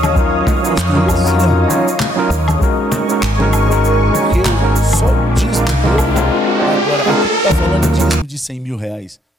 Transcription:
Already playing: D#2 C#5 D#5 F5 D#6
0.03 high conga, low woodblock, shaker
0.14 F#3 C#4 D#4 F4 A#4, kick, shaker
0.47 kick, low conga, shaker
0.62 F#3 C#4 D#4 F4 A#4, shaker
0.78 F2, clap, shaker
0.93 F#3 C#4 D#4 F4 A#4, high conga
1.08 kick, low woodblock, shaker
1.24 C#4 D#4 F4 F#4 A#4, shaker
1.40 shaker
1.67 F#3 C#4 D#4 F4 C#5, high conga, shaker
1.88 shaker
2.00 clap, low conga, shaker
2.16 F#3 C#4 D#4 F4 A#4
2.30 D#2, shaker
2.48 high conga, low woodblock, shaker
2.59 G#3 C#4 D#4 F#4 A#4 G#5 C#6, kick, riser, shaker
2.92 low conga, shaker
3.08 G#3 C#4 D#4 F#4 A#4, shaker
3.23 G#1, clap, shaker
3.38 G#3 C#4 D#4 F#4 A#4, high conga
3.53 low woodblock, shaker
3.69 G#3 C#4 D#4 F#4 A#4, shaker
3.85 shaker
4.12 G#3 C#4 D#4 F#4 C#5, high conga, shaker
4.32 G#1, kick, shaker
4.45 clap, low conga, shaker
4.61 G#3 C#4 D#4 F#4 A#4
4.76 shaker
4.93 high conga, low woodblock, shaker
5.05 A#1 G#3 C4 D4 F4 A#4 F5 D6, kick, shaker
5.37 kick, low conga, shaker
5.53 G#3 C4 D4 F4 A#4, shaker
5.68 C2, clap, shaker
5.84 G#3 C4 D4 F4 A#4, high conga
5.98 kick, low woodblock, shaker
6.14 G#3 C4 D4 F4 A#4, low conga, shaker
6.58 G#3 C4 D4 F4 D5
7.06 G#3 C4 D4 F4 A#4
7.49 D#2 F#3 C#4 D#4 F4 A#4 C#5 D#5 F5 D#6, kick, high conga, shaker
7.83 low conga, shaker
7.98 F#3 C#4 D#4 F4 A#4, high conga, shaker
8.12 clap, shaker

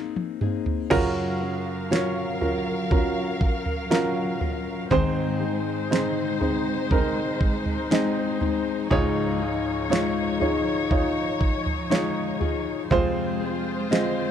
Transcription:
Already playing: A#3 C4 D#4 G#4
0.16 high tom
0.41 A#3 C4 D#4 G#4, mid tom
0.66 floor tom
0.90 F#2 C#3 F#3 C#4 F4 F#4 A#4 F5, kick, floor tom, crash
1.41 C#4 F4 A#4
1.91 F#3 C#4 F4 F#4 A#4 C#5, snare
2.41 C#4 F4 F#4 A#4, floor tom
2.91 C#4 F4 F#4 A#4, kick, floor tom
3.41 kick
3.66 floor tom
3.90 F#3 C#4 F4 F#4 A#4, snare
4.41 C#4 F4 A#4, floor tom
4.90 G#2 D#3 G#3 C4 D#4 G#4 C5, kick, floor tom
5.41 G#3 C4 D#4 G#4
5.91 G#3 C4 D#4 G#4 C5, snare
6.41 G#3 C4 D#4 G#4 C5, floor tom
6.91 C4 D#4 G#4 A#4, kick, floor tom
7.41 kick
7.66 floor tom
7.90 G#3 C4 D#4 G#4 D#5, snare
8.40 G#3 C4 D#4 G#4, floor tom
8.90 C#2 G#2 C#3 F3 G#3 D#4 F4 G#4 C#5, kick, floor tom
9.40 D#4 F4 G#4
9.90 G#3 D#4 F4 G#4 C#5, snare
10.40 D#4 F4 G#4 C#5, floor tom
10.91 D#4 F4 G#4 C#5, kick, floor tom
11.41 kick
11.66 floor tom
11.90 G#3 D#4 F4 G#4 C#5, snare
12.40 D#4 F4 G#4, floor tom
12.90 F2 C3 F3 G#3 C4 F4 G#4 C5, kick, floor tom
13.40 C4 F4 G#4
13.90 G#3 C4 F4 G#4 D#5, snare

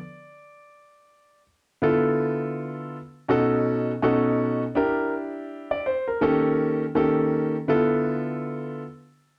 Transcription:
Already playing: D5
1.82 D3 B3 E4 F4 A4
3.29 B2 C#4 D#4 F#4 A4
4.02 B2 C#4 D#4 F#4 A4
4.75 D4 E4 G4 A#4
5.71 D5
5.86 C5
6.08 A#4
6.21 D#3 A#3 C#4 G4 A4
6.95 D#3 A#3 C#4 G4 A4
7.68 D3 B3 E4 F4 A4

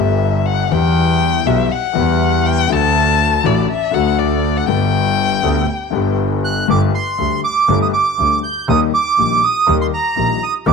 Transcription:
Already playing: G1 G2 D3 G3 B3 G4 E5
0.46 F#5
0.69 E2 E3 G3 B3 G5
0.73 G4
1.46 B1 B2 E3 G3 B3 G4 E5
1.72 F#5
1.94 E2 E3 G3 B3 G4
2.47 G5
2.68 D2 D3 F#3 A3 F#4
2.72 A5
3.44 A1 A2 D3 F#3 A3 F#4 D5
3.71 E5
3.91 D2 D3 F#3 A3 F#4 F#5
4.19 D5
4.57 F#5
4.66 G1 G2 D3 G3 B3 G5
4.70 G4
5.42 D2 D3 G3 B3 G4
5.91 G1 G2 D3 G3 B3 G4
6.44 F#6
6.68 G1 G2 D3 G3 A3 G4 D6
6.95 C6
7.18 D2 D3 G3 A3 G4
7.44 D6
7.69 G1 G2 D3 G3 A3 G4
7.82 D#6
7.93 D6
8.18 D2 D3 G3 A3 G4
8.43 G6
8.68 D#2 D#3 G3 A#3 G4 D#6
8.94 D6
9.18 A#1 A#2 D#3 G3 A#3 G4
9.44 D#6
9.67 D#2 D#3 G3 A#3 G4
9.81 C6
9.94 A#5
10.16 A#1 A#2 D#3 G3 A#3 G4
10.43 D#6
10.66 D#2 D#3 G3 C4 G4 D6

